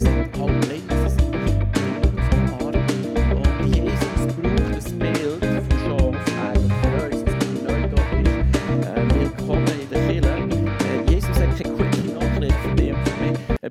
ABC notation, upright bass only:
X:1
M:4/4
L:1/16
Q:1/4=106
K:Cmix
V:1 name="Upright bass" clef=bass
C,, z2 C, z2 C,,2 z2 G,,,2 z2 B,,, =B,,, | C,, z2 C, z2 C,,2 z C,, z C,, z C, z A,,, | B,,, z2 B,, z2 C,,2 z2 F,,2 z2 G,, =B,,, | C,, z2 C, z2 C,,2 z C,, z C,, z C, z =B,,, |
C,, z2 C, z2 C,,2 z2 G,,,2 z2 B,,, =B,,, | C,, z2 C, z2 C,,2 z C,, z C,, z C, z A,,, |]